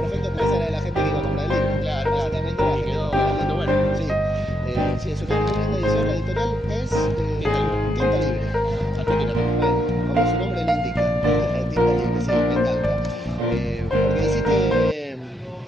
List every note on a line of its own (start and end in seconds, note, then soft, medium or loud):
0.00 0.10 G1 medium
0.00 0.12 G2 soft
0.00 0.14 D3 soft
0.00 0.15 G3 soft
0.00 0.38 A#4 medium
0.13 0.36 F1 medium
0.13 0.35 G2 soft
0.13 0.36 D3 medium
0.13 0.37 G3 medium
0.39 0.64 G1 medium
0.39 0.51 G2 medium
0.39 0.53 D3 medium
0.39 0.55 G3 medium
0.39 0.55 A#3 medium
0.39 0.56 D4 medium
0.39 0.56 G4 medium
0.39 0.78 A#4 medium
0.52 0.75 G2 soft
0.52 0.76 D3 soft
0.69 0.91 G1 medium
0.80 0.93 G2 soft
0.80 0.95 D3 soft
0.80 0.94 G3 soft
0.94 1.18 G1 medium
0.94 1.33 G2 medium
0.94 1.36 D#3 medium
0.94 1.36 G3 medium
0.94 1.36 C4 medium
0.94 1.37 D4 medium
0.94 1.52 G4 medium
0.94 1.37 G4 medium
1.23 2.28 G1 medium
1.35 1.48 G2 soft
1.35 1.48 D#3 soft
1.35 1.49 G3 soft
1.49 1.75 G2 medium
1.49 1.77 D#3 medium
1.49 1.77 G3 medium
1.49 1.77 C4 medium
1.49 1.78 D4 medium
1.49 1.78 G4 medium
1.49 2.06 C5 medium
1.77 1.88 G2 medium
1.77 1.91 G3 medium
1.89 2.12 G2 soft
1.89 2.12 D#3 soft
1.89 2.13 G3 soft
2.05 2.57 A#4 medium
2.16 2.27 G2 soft
2.16 2.29 D#3 soft
2.16 2.30 G3 soft
2.28 2.41 G2 soft
2.28 2.43 D#3 medium
2.28 2.45 G3 medium
2.32 2.54 F1 medium
2.42 2.57 G2 soft
2.42 2.58 D#3 soft
2.46 2.57 G3 soft
2.58 2.81 G1 medium
2.58 2.70 G2 medium
2.58 2.72 D#3 medium
2.58 2.72 G3 medium
2.58 2.73 C4 medium
2.58 2.73 D4 medium
2.58 2.73 G4 medium
2.58 2.96 A#4 medium
2.71 2.93 G2 soft
2.71 2.94 D#3 soft
2.86 3.08 G1 medium
2.99 3.12 G2 soft
2.99 3.12 D#3 soft
2.99 3.13 G3 soft
3.13 3.35 G1 medium
3.13 3.52 G2 medium
3.13 3.53 D#3 medium
3.13 3.54 G3 medium
3.13 3.54 C4 medium
3.13 3.54 D4 medium
3.13 3.68 G4 medium
3.13 3.55 G4 medium
3.41 4.45 G1 medium
3.53 3.65 G2 soft
3.53 3.65 D#3 soft
3.66 3.91 G2 medium
3.66 3.94 D#3 medium
3.66 3.94 G3 medium
3.66 3.94 C4 medium
3.66 3.94 D4 medium
3.66 3.95 G4 medium
3.66 4.09 C5 medium
3.92 4.04 G2 medium
3.92 4.06 D#3 medium
3.92 4.08 G3 medium
4.05 4.28 G2 soft
4.05 4.29 D#3 soft
4.05 4.30 G3 soft
4.09 4.99 D#5 medium
4.32 4.46 G2 soft
4.32 4.48 D#3 soft
4.32 4.49 G3 soft
4.47 4.70 F1 medium
4.47 4.59 G2 soft
4.47 4.62 D#3 medium
4.47 4.63 G3 medium
4.60 4.73 G2 soft
4.60 4.74 D#3 soft
4.60 4.75 G3 soft
4.74 4.97 G1 medium
4.74 4.87 G2 medium
4.74 4.89 D#3 medium
4.74 4.89 G3 medium
4.74 4.89 C4 medium
4.74 4.90 D4 medium
4.74 4.90 G4 medium
4.88 5.10 G2 soft
4.88 5.11 D#3 soft
4.88 5.12 G3 soft
5.02 5.24 G1 medium
5.15 5.29 G2 soft
5.15 5.29 D#3 soft
5.15 5.30 G3 soft
5.28 5.51 G#1 medium
5.28 5.69 G#2 medium
5.28 5.70 D#3 medium
5.28 5.71 G#3 medium
5.28 5.71 C4 medium
5.28 5.71 D#4 medium
5.28 5.86 G#4 medium
5.28 5.71 G#4 medium
5.55 6.60 G#1 medium
5.70 5.82 G#2 soft
5.70 5.83 D#3 soft
5.70 5.83 G#3 soft
5.83 6.09 G#2 medium
5.83 6.11 D#3 medium
5.83 6.11 G#3 medium
5.83 6.11 C4 medium
5.83 6.11 D#4 medium
5.83 6.12 G#4 medium
5.83 6.39 C5 medium
6.11 6.22 G#2 soft
6.11 6.23 D#3 medium
6.11 6.26 G#3 medium
6.23 6.45 G#2 soft
6.23 6.46 D#3 soft
6.23 6.47 G#3 soft
6.36 6.90 A#4 medium
6.51 6.62 G#2 soft
6.51 6.64 D#3 soft
6.51 6.66 G#3 soft
6.64 6.86 G1 medium
6.64 6.86 G#2 medium
6.64 6.87 D#3 medium
6.64 6.87 G#3 medium
6.91 7.13 G#1 medium
6.91 7.04 G#2 medium
6.91 7.05 D#3 medium
6.91 7.06 G#3 medium
6.91 7.06 C4 medium
6.91 7.07 D#4 medium
6.91 7.07 G#4 medium
6.91 7.29 A#4 medium
7.05 7.27 G#2 soft
7.05 7.27 D#3 soft
7.05 7.28 G#3 soft
7.18 7.40 G#1 medium
7.34 7.45 G#2 soft
7.34 7.46 D#3 soft
7.34 7.46 G#3 soft
7.45 7.67 G#1 medium
7.45 7.86 G#2 medium
7.45 7.87 D#3 medium
7.45 7.87 G#3 medium
7.45 7.87 C4 medium
7.45 7.88 D#4 medium
7.45 8.01 G#4 medium
7.49 7.88 G#4 medium
7.72 8.76 G#1 medium
7.88 7.98 G#2 soft
7.88 7.98 D#3 soft
8.00 8.26 G#2 medium
8.00 8.27 D#3 medium
8.00 8.27 G#3 medium
8.00 8.28 C4 medium
8.00 8.28 D#4 medium
8.00 8.28 G#4 medium
8.00 8.55 C5 medium
8.27 8.39 G#2 medium
8.27 8.41 D#3 medium
8.27 8.42 G#3 medium
8.40 8.62 G#2 soft
8.40 8.63 D#3 soft
8.40 8.63 G#3 soft
8.54 9.05 A#4 medium
8.66 8.79 G#2 soft
8.66 8.81 D#3 soft
8.66 8.82 G#3 soft
8.80 9.03 G1 medium
8.80 8.93 G#2 soft
8.80 8.95 D#3 medium
8.80 8.95 G#3 medium
8.94 9.07 G#2 soft
8.94 9.07 D#3 soft
8.94 9.08 G#3 soft
9.07 9.30 G#1 medium
9.07 9.19 G#2 medium
9.07 9.21 D#3 medium
9.07 9.22 G#3 medium
9.07 9.22 C4 medium
9.07 9.22 D#4 medium
9.07 9.22 G#4 medium
9.07 9.45 A#4 medium
9.21 9.33 G#2 soft
9.21 9.34 D#3 soft
9.21 9.34 G#3 soft
9.34 9.79 A#1 medium
9.34 9.99 A#2 medium
9.34 10.02 D3 medium
9.34 10.02 F3 medium
9.34 10.15 A#3 medium
9.34 10.16 D4 medium
9.34 10.16 A#4 medium
9.62 10.17 A#4 medium
9.89 10.92 A#1 medium
10.01 10.13 A#2 soft
10.01 10.13 D3 soft
10.01 10.14 F3 soft
10.14 10.39 A#2 medium
10.14 10.42 D3 medium
10.14 10.42 F3 medium
10.14 10.42 A#3 medium
10.14 10.43 D4 medium
10.14 10.43 A#4 medium
10.14 10.66 F5 medium
10.41 10.54 A#2 medium
10.41 10.56 D3 medium
10.41 10.57 F3 medium
10.55 10.77 A#2 soft
10.55 10.78 D3 soft
10.55 10.79 F3 soft
10.68 10.96 F5 medium
10.83 10.94 A#2 soft
10.83 10.96 D3 soft
10.83 10.97 F3 soft
10.95 11.18 A#1 medium
10.95 11.08 A#2 soft
10.95 11.10 D3 medium
10.95 11.11 F3 medium
10.95 11.22 D5 medium
11.09 11.21 A#2 soft
11.09 11.22 D3 soft
11.09 11.22 F3 soft
11.22 11.45 G#1 medium
11.22 11.36 A#2 medium
11.22 11.36 D3 medium
11.22 11.37 F3 medium
11.22 11.37 A#3 medium
11.22 11.37 D4 medium
11.22 11.38 A#4 medium
11.22 11.61 D5 medium
11.37 11.58 A#2 soft
11.37 11.60 D3 soft
11.49 11.72 A#1 medium
11.63 11.74 A#2 soft
11.63 11.75 D3 soft
11.63 11.75 F3 soft
11.76 11.99 A#1 medium
11.76 12.15 A#2 medium
11.76 12.17 D3 medium
11.76 12.17 F3 medium
11.76 12.17 A#3 medium
11.76 12.18 D4 medium
11.76 12.32 A#4 medium
11.76 12.18 A#4 medium
12.04 12.81 A#1 medium
12.16 12.30 A#2 soft
12.16 12.29 D3 soft
12.16 12.30 F3 soft
12.29 12.56 A#2 medium
12.29 12.58 D3 medium
12.29 12.58 F3 medium
12.29 12.58 A#3 medium
12.29 12.59 D4 medium
12.29 12.57 D5 medium
12.33 12.59 A#4 medium
12.56 12.68 A#2 medium
12.56 12.71 D3 soft
12.56 12.72 F3 medium
12.56 12.85 C5 medium
12.70 12.92 A#2 soft
12.70 12.93 D3 soft
12.74 12.94 F3 soft
12.84 12.95 G#1 medium
12.84 13.61 D5 medium
12.98 13.09 A#1 medium
12.98 13.10 A#2 soft
12.98 13.12 D3 soft
12.98 13.13 F3 soft
13.11 13.33 A#2 medium
13.11 13.34 D3 medium
13.11 13.35 F3 medium
13.26 13.36 A#1 medium
13.38 13.50 A#2 medium
13.38 13.52 D3 medium
13.38 13.52 F3 medium
13.38 13.53 A#3 medium
13.38 13.52 D4 medium
13.38 13.53 A#4 medium
13.51 13.63 C2 medium
13.51 13.73 A#2 soft
13.51 13.74 D3 soft
13.51 13.75 F3 soft
13.66 13.77 G1 medium
13.78 13.90 F1 medium
13.78 13.91 A#2 soft
13.78 13.91 D3 soft
13.78 13.92 F3 soft
13.91 14.15 G1 medium
13.91 14.19 G2 medium
13.91 14.19 D3 medium
13.91 14.17 G3 medium
13.91 14.18 A#3 medium
13.91 14.19 D4 medium
13.91 14.20 A#4 medium
13.91 14.47 C5 medium
14.18 14.41 G1 medium
14.18 14.46 G3 medium
14.18 14.46 A#3 medium
14.18 14.46 D4 medium
14.18 14.47 A#4 medium
14.45 14.68 G#1 medium
14.45 14.73 G2 medium
14.45 14.73 D3 medium
14.45 14.71 G3 medium
14.45 14.72 A#3 medium
14.45 14.73 D4 medium
14.45 14.73 A#4 medium
14.45 14.74 A#4 medium
14.71 14.92 A#1 medium
14.71 14.86 G3 soft
14.71 14.86 A#3 medium
14.71 14.86 D4 medium
14.71 14.92 C5 medium
14.75 14.84 A#4 medium
14.85 14.92 G3 soft
14.85 14.92 A#3 soft
14.85 14.92 D4 soft
14.85 14.92 A#4 soft